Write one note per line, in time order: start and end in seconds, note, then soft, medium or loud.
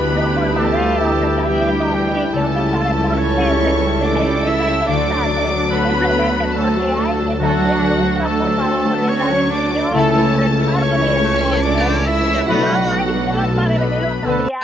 0.00 2.29 D2 medium
0.00 2.36 D3 medium
0.00 0.13 G3 medium
0.00 4.69 G3 medium
0.00 0.57 B3 medium
0.00 0.13 D4 medium
0.00 2.36 D4 medium
0.00 0.14 E4 medium
0.00 4.69 E4 medium
0.00 2.33 G4 medium
0.00 0.14 B4 medium
0.00 0.56 B4 loud
0.00 0.58 B4 medium
0.00 0.56 B5 loud
0.12 0.35 E3 medium
0.12 2.11 G3 medium
0.12 0.35 B3 medium
0.12 0.36 D4 medium
0.12 0.36 G4 medium
0.35 0.58 G3 medium
0.35 0.58 D4 medium
0.35 0.80 E4 medium
0.35 0.58 E4 medium
0.35 0.58 B4 medium
0.58 0.79 E3 medium
0.58 1.47 A3 medium
0.58 0.79 B3 medium
0.58 0.79 D4 medium
0.58 0.79 G4 medium
0.58 1.69 G4 medium
0.58 1.47 A4 loud
0.58 1.50 A4 medium
0.58 1.47 A5 loud
0.81 1.03 G3 medium
0.81 1.03 D4 medium
0.81 1.91 E4 medium
0.81 1.04 E4 medium
0.81 1.03 B4 medium
1.03 1.25 E3 medium
1.03 1.25 B3 medium
1.03 1.26 D4 medium
1.03 1.26 G4 medium
1.03 1.47 E5 medium
1.25 1.47 G3 medium
1.25 1.47 D4 medium
1.25 1.47 E4 medium
1.25 1.47 B4 medium
1.25 4.91 G5 medium
1.46 1.68 E3 medium
1.46 2.33 G3 medium
1.46 1.68 B3 medium
1.46 1.68 D4 medium
1.46 2.02 G4 medium
1.46 1.68 G4 medium
1.46 2.35 G4 medium
1.46 3.59 E5 medium
1.46 2.32 G5 loud
1.69 1.90 G3 medium
1.69 1.91 D4 medium
1.69 1.91 E4 medium
1.69 3.38 G4 medium
1.69 1.91 B4 medium
1.92 2.12 E3 medium
1.92 2.12 B3 medium
1.92 2.12 D4 medium
1.92 2.96 E4 medium
1.92 2.12 G4 medium
2.13 2.74 G3 medium
2.13 2.34 G3 medium
2.13 2.34 D4 medium
2.13 2.34 E4 medium
2.13 2.34 B4 medium
2.33 4.84 C#2 medium
2.33 4.71 C#2 medium
2.33 4.91 C#3 medium
2.33 2.54 E3 medium
2.33 3.16 A3 medium
2.33 2.54 A3 medium
2.33 2.54 C#4 medium
2.33 3.16 A4 medium
2.33 7.23 A4 medium
2.33 3.19 A4 medium
2.33 2.54 A4 medium
2.33 3.18 A5 loud
2.55 2.76 G3 medium
2.55 4.91 C#4 medium
2.55 2.76 C#4 medium
2.55 2.76 E4 medium
2.55 2.76 G4 medium
2.75 2.97 E3 medium
2.75 4.91 G3 medium
2.75 2.97 A3 medium
2.75 2.98 C#4 medium
2.75 2.98 A4 medium
2.97 3.18 G3 medium
2.97 3.18 C#4 medium
2.97 4.65 E4 medium
2.97 3.19 E4 medium
2.97 3.19 G4 medium
3.18 3.38 E3 medium
3.18 3.38 A3 medium
3.18 4.04 C#4 loud
3.18 3.39 C#4 medium
3.18 4.44 A4 medium
3.18 3.39 A4 medium
3.18 3.77 C#5 loud
3.18 4.04 C#5 loud
3.18 4.04 C#6 loud
3.39 3.61 G3 medium
3.39 3.61 C#4 medium
3.39 3.62 E4 medium
3.39 4.23 G4 medium
3.39 3.62 G4 medium
3.60 3.82 E3 medium
3.60 3.82 A3 medium
3.60 3.83 C#4 medium
3.60 3.83 A4 medium
3.60 4.02 E5 medium
3.81 4.04 G3 medium
3.81 4.04 C#4 medium
3.81 6.32 A5 medium
3.85 4.05 E4 medium
3.85 4.05 G4 medium
4.03 4.23 E3 medium
4.03 4.23 A3 medium
4.03 4.24 C#4 medium
4.03 4.46 D4 medium
4.03 4.24 A4 medium
4.03 4.45 D5 medium
4.03 4.43 D5 medium
4.03 4.91 E5 medium
4.03 4.46 D6 loud
4.24 4.46 G3 medium
4.24 4.46 C#4 medium
4.24 4.46 E4 medium
4.24 4.91 G4 medium
4.24 4.46 G4 medium
4.45 4.67 E3 medium
4.45 4.67 A3 medium
4.45 4.67 C#4 medium
4.45 4.87 E4 loud
4.45 5.69 A4 medium
4.45 4.67 A4 medium
4.45 4.88 E5 loud
4.45 4.86 E5 loud
4.45 4.88 E6 loud
4.66 4.88 G3 medium
4.66 4.88 C#4 medium
4.66 4.91 E4 medium
4.66 4.89 E4 medium
4.66 4.89 G4 medium
4.86 9.90 D2 medium
4.86 9.90 D2 loud
4.86 5.07 D3 medium
4.86 7.38 D3 medium
4.86 7.39 F#3 medium
4.86 5.07 A3 medium
4.86 5.71 D4 medium
4.86 7.35 F#4 medium
4.86 5.08 A4 medium
4.86 5.69 D5 loud
4.86 5.70 D5 loud
4.86 5.70 D6 loud
4.90 5.08 F#4 medium
5.09 5.30 F#3 medium
5.09 7.59 D4 medium
5.09 5.31 D4 medium
5.09 5.31 F#4 medium
5.29 5.51 D3 medium
5.29 9.19 F#3 medium
5.29 5.51 A3 medium
5.29 5.51 F#4 medium
5.29 5.52 A4 medium
5.50 5.71 F#3 medium
5.50 5.72 D4 medium
5.50 5.89 F#4 medium
5.50 5.72 F#4 medium
5.70 5.90 D3 medium
5.70 5.90 A3 medium
5.70 6.53 B3 loud
5.70 5.91 F#4 medium
5.70 6.96 A4 medium
5.70 5.91 A4 medium
5.70 6.59 B4 loud
5.70 6.55 B4 loud
5.70 6.55 B5 loud
5.90 6.13 F#3 medium
5.90 6.14 D4 medium
5.90 6.75 F#4 medium
5.90 6.13 F#4 medium
6.11 6.34 D3 medium
6.11 6.34 A3 medium
6.11 6.33 F#4 medium
6.11 6.35 A4 medium
6.11 6.54 F#5 medium
6.33 6.55 F#3 medium
6.33 6.56 D4 medium
6.33 6.54 F#4 medium
6.33 8.87 A5 medium
6.55 6.75 D3 medium
6.55 6.75 A3 medium
6.55 7.40 A3 medium
6.55 6.75 F#4 medium
6.55 6.75 A4 medium
6.55 7.08 A4 medium
6.55 7.39 A4 medium
6.55 8.65 F#5 medium
6.55 7.40 A5 loud
6.76 6.97 F#3 medium
6.76 6.99 D4 medium
6.76 7.17 F#4 medium
6.76 6.99 F#4 medium
6.96 7.18 D3 medium
6.96 7.18 A3 medium
6.96 8.22 A4 medium
7.00 7.20 F#4 medium
7.00 7.20 A4 medium
7.18 7.40 F#3 medium
7.18 7.41 D4 medium
7.18 8.01 F#4 medium
7.18 7.40 F#4 medium
7.38 7.59 D3 medium
7.38 9.97 D3 medium
7.38 8.22 F#3 medium
7.38 7.70 A3 loud
7.38 7.59 A3 medium
7.38 8.21 F#4 loud
7.38 7.70 F#4 medium
7.38 8.25 F#4 loud
7.38 7.60 F#4 medium
7.38 7.71 A4 medium
7.38 7.60 A4 medium
7.38 8.23 F#5 loud
7.59 7.81 F#3 medium
7.59 9.97 D4 medium
7.59 7.83 D4 medium
7.63 7.81 F#4 medium
7.81 8.02 D3 medium
7.81 8.02 A3 medium
7.81 9.71 A3 medium
7.81 8.01 F#4 medium
7.81 8.03 A4 medium
8.01 8.23 F#3 medium
8.01 8.24 D4 medium
8.01 8.44 F#4 medium
8.01 8.24 F#4 medium
8.22 8.42 D3 medium
8.22 8.42 A3 medium
8.22 9.09 A3 medium
8.22 8.44 F#4 medium
8.22 9.09 A4 loud
8.22 9.29 A4 medium
8.22 9.10 A4 loud
8.22 8.44 A4 medium
8.22 9.07 A5 loud
8.42 8.65 F#3 medium
8.42 9.50 F#4 medium
8.46 8.67 D4 medium
8.46 8.67 F#4 medium
8.64 8.87 D3 medium
8.64 8.87 A3 medium
8.64 8.87 F#4 medium
8.64 8.88 A4 medium
8.64 9.08 F#5 medium
8.87 9.09 F#3 medium
8.87 9.09 D4 medium
8.87 9.08 F#4 medium
8.87 11.44 A5 medium
9.08 9.29 D3 medium
9.08 9.29 A3 medium
9.08 9.51 C#4 loud
9.08 9.29 F#4 medium
9.08 9.29 A4 medium
9.08 9.51 C#5 loud
9.08 9.52 C#5 loud
9.08 9.97 F#5 medium
9.08 9.51 C#6 loud
9.29 9.51 F#3 medium
9.29 9.51 D4 medium
9.29 9.50 F#4 medium
9.29 10.80 A4 medium
9.50 9.72 D3 medium
9.50 9.72 A3 medium
9.50 9.94 D4 loud
9.50 9.97 F#4 medium
9.50 9.71 F#4 medium
9.50 9.73 A4 medium
9.50 9.94 D5 medium
9.50 9.93 D5 medium
9.50 9.94 D6 loud
9.70 9.92 F#3 medium
9.70 10.36 A3 medium
9.70 9.94 D4 medium
9.70 9.94 F#4 medium
9.91 12.44 C#2 loud
9.91 12.51 C#2 loud
9.91 12.52 C#3 medium
9.91 10.12 A3 medium
9.91 10.26 A3 medium
9.91 10.78 A3 medium
9.91 10.26 E4 loud
9.91 10.52 A4 loud
9.91 10.77 A4 loud
9.91 10.26 A4 medium
9.91 10.14 A4 medium
9.91 10.79 A5 loud
9.95 10.14 C#4 medium
10.13 10.36 E3 medium
10.13 10.35 C#4 medium
10.13 12.53 C#4 medium
10.13 10.37 E4 medium
10.13 10.37 C#5 medium
10.34 10.57 A3 medium
10.34 12.27 A3 medium
10.34 10.58 A4 medium
10.38 10.59 C#4 medium
10.55 10.78 E3 medium
10.55 10.78 C#4 medium
10.55 11.01 E4 medium
10.55 10.80 E4 medium
10.59 10.80 C#5 medium
10.77 10.98 A3 medium
10.77 11.64 C#4 loud
10.77 10.99 C#4 medium
10.77 10.99 A4 medium
10.77 11.84 A4 medium
10.77 11.64 C#5 loud
10.77 11.64 C#6 loud
10.81 11.65 C#5 loud
10.98 11.20 E3 medium
10.98 11.21 C#4 medium
10.98 11.22 E4 medium
10.98 11.22 C#5 medium
11.02 12.06 E4 medium
11.20 11.42 A3 medium
11.20 11.43 C#4 medium
11.20 11.43 A4 medium
11.20 11.64 E5 medium
11.41 11.63 E3 medium
11.41 11.63 C#4 medium
11.41 11.64 E4 medium
11.41 11.64 C#5 medium
11.41 14.30 A5 medium
11.63 11.83 A3 medium
11.63 11.84 C#4 medium
11.63 12.06 D4 loud
11.63 11.84 A4 medium
11.63 12.07 D5 medium
11.63 12.07 D5 loud
11.63 12.52 E5 medium
11.63 12.06 D6 loud
11.84 12.06 E3 medium
11.84 12.06 C#4 medium
11.84 12.06 E4 medium
11.84 13.57 A4 medium
11.84 12.06 C#5 medium
12.05 12.27 A3 medium
12.05 12.27 C#4 medium
12.05 12.48 E4 loud
12.05 12.53 E4 medium
12.05 12.27 A4 medium
12.05 12.47 E5 loud
12.05 12.49 E5 loud
12.05 12.49 E6 loud
12.25 12.48 E3 medium
12.25 12.91 A3 medium
12.25 12.47 C#4 medium
12.25 12.48 E4 medium
12.25 12.48 C#5 medium
12.46 14.25 B1 medium
12.46 14.08 B1 medium
12.46 14.30 B2 medium
12.46 13.36 F#3 medium
12.46 12.67 A3 medium
12.46 12.81 A3 medium
12.46 12.67 B3 medium
12.46 12.81 D4 medium
12.46 13.35 F#4 loud
12.46 13.38 F#4 medium
12.46 12.68 F#4 medium
12.46 12.68 A4 medium
12.46 12.81 B4 medium
12.46 13.33 F#5 loud
12.69 12.91 F#3 medium
12.69 14.49 F#3 medium
12.69 12.90 A3 medium
12.69 12.92 D4 medium
12.69 12.92 B4 medium
12.91 13.13 A3 medium
12.91 14.30 A3 medium
12.91 13.14 B3 medium
12.91 13.13 F#4 medium
12.91 13.14 A4 medium
13.14 13.36 F#3 medium
13.14 13.35 A3 medium
13.14 13.36 D4 medium
13.14 14.47 D4 medium
13.14 13.36 B4 medium
13.34 13.80 A3 medium
13.34 13.56 A3 medium
13.34 13.57 B3 medium
13.34 13.56 F#4 medium
13.34 13.79 A4 medium
13.34 13.56 A4 medium
13.34 13.80 A4 medium
13.34 14.49 B4 medium
13.34 13.80 A5 loud
13.57 13.80 F#3 medium
13.57 13.79 A3 medium
13.57 13.80 D4 medium
13.57 14.29 A4 medium
13.57 13.80 B4 medium
13.79 14.01 A3 medium
13.79 14.02 B3 medium
13.79 14.26 B3 medium
13.79 14.02 F#4 medium
13.79 14.02 A4 medium
13.79 14.27 B4 medium
13.79 14.24 B4 medium
13.79 14.49 D5 medium
13.79 14.25 B5 loud
14.02 14.25 F#3 medium
14.02 14.25 A3 medium
14.02 14.25 D4 medium
14.02 14.25 B4 medium
14.02 14.49 B5 medium
14.23 14.49 D2 medium
14.23 14.49 D3 medium
14.23 14.47 D3 medium
14.23 14.49 A3 medium
14.23 14.49 B3 medium
14.23 14.47 B3 medium
14.23 14.49 D4 medium
14.23 14.47 F#4 medium
14.23 14.49 A4 medium
14.23 14.49 B4 medium
14.23 14.49 A5 loud